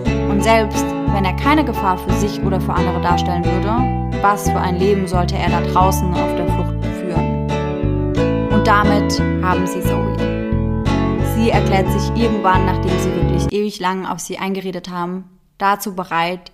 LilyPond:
<<
  \new Staff \with { instrumentName = "Nylon-string guitar" } { \time 4/4 \key e \dorian \tempo 4 = 89 <cis e a cis' a'>8 <a cis' a'>8 <cis e a cis' a'>8 <a cis' a'>8 <e a cis' a'>8 <a cis' a'>8 <cis e a cis' a'>4 | <e b e' g'>8 <b e' g'>8 <e b e' g'>8 <b e' g'>8 <e b e' g'>8 <b e' g'>8 <e b e' g'>4 | <d fis a d' a'>8 <a d' a'>8 <d fis a d' a'>8 <a d' a'>8 <fis a d' a'>8 <a d' a'>8 <d fis a d' a'>4 | <a cis' e' b'>8 <cis' e' b'>8 <a cis' e' b'>8 <cis' e' b'>8 <a cis' e' b'>8 <cis' e' b'>8 <a cis' e' b'>4 |
<fis, cis e a cis' a'>8 <e a cis' a'>8 <fis, cis e a cis' a'>8 <e a cis' a'>8 <e a cis' a'>8 <e a cis' a'>8 <fis, cis e a cis' a'>4 | }
  \new Staff \with { instrumentName = "Fingered electric bass" } { \clef bass \time 4/4 \key e \dorian cis,4~ cis,16 r16 cis,4. a,,16 r16 d,8 | e,8 e,8 b,,8 b,,8. r16 e,4 cis,8 | d,8 d,8 a,,8 a,,8. r16 d,4 g,,8 | a,,8 a,,8 e,8 e,8. r16 a,,4 e,,8 |
fis,,8 fis,,8 cis,8 cis,8. r16 fis,,4 cis,8 | }
>>